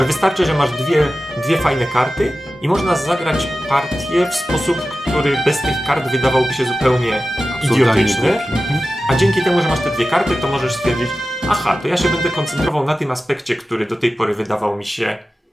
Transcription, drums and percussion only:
0.14 frame drum
0.42 frame drum
0.71 frame drum
1.00 frame drum
1.29 frame drum
1.59 frame drum
2.17 frame drum
2.46 frame drum
2.75 riq, frame drum
3.04 riq, frame drum
3.33 riq, frame drum
3.62 riq, frame drum
3.91 riq, frame drum
4.20 frame drum
4.49 riq, frame drum
4.77 riq, frame drum
5.07 riq, frame drum
5.36 riq, frame drum
5.64 riq, frame drum
5.93 frame drum
6.23 riq, frame drum
6.53 riq
6.81 riq, frame drum
7.09 frame drum
7.38 riq, frame drum
7.67 riq, frame drum
7.96 riq, frame drum
8.24 riq, frame drum
8.52 riq, frame drum
8.82 riq, frame drum
9.10 riq, frame drum
9.41 riq
9.69 riq, frame drum
9.98 riq, frame drum
10.27 riq, frame drum
10.55 riq, frame drum
10.84 riq, frame drum
11.13 riq
11.42 riq, frame drum
11.71 riq, frame drum
11.99 riq, frame drum
12.30 frame drum
12.57 riq, frame drum

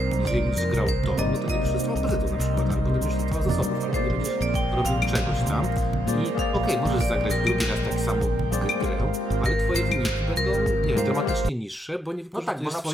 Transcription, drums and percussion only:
0.11 high conga, cabasa
0.25 kick, cabasa
0.57 cabasa
0.74 cabasa
0.87 kick, cabasa
1.03 low conga
1.18 high conga, cabasa
1.35 cabasa
1.48 kick, cabasa
1.66 cabasa
1.79 cabasa
1.97 cabasa
2.09 kick, cabasa
2.27 cabasa
2.41 cabasa
2.57 high conga, cabasa
2.70 kick, cabasa
3.02 cabasa
3.19 cabasa
3.32 kick, cabasa
3.49 low conga
3.62 high conga, cabasa
3.81 cabasa
3.93 kick, cabasa
4.25 cabasa
4.42 cabasa
4.54 kick, cabasa
4.86 cabasa
5.02 high conga, cabasa, claves
5.15 kick, snare, cabasa
5.47 cabasa
5.64 cabasa
5.76 kick, cabasa
5.93 low conga
6.07 high conga, cabasa
6.25 cabasa
6.38 kick, cabasa
6.69 cabasa
6.86 cabasa
6.99 kick, cabasa
7.30 cabasa
7.47 high conga, cabasa, claves
7.60 kick, snare, cabasa
7.92 cabasa
8.09 cabasa
8.21 kick, cabasa
8.39 low conga
8.52 high conga, cabasa
8.69 cabasa, claves
8.83 kick, cabasa
9.14 cabasa
9.31 cabasa
9.44 kick, cabasa
9.75 cabasa
9.91 high conga, cabasa, claves
10.05 kick, snare, cabasa
10.37 cabasa
10.54 cabasa
10.66 kick, cabasa
10.84 low conga
10.97 high conga, cabasa
11.15 cabasa
11.27 kick, cabasa
11.46 cabasa

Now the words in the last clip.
jeżeli będziesz grał to, no to nie będziesz dostawał PZ-u na przykład, albo nie będziesz dostawał zasobów, albo nie będziesz robił czegoś Mhm. tam. I okej, możesz zagrać drugi raz tak samo grę, ale twoje wyniki będą, nie wiem, dramatycznie niższe, bo nie No tak, bo wykorzystujesz na swoich...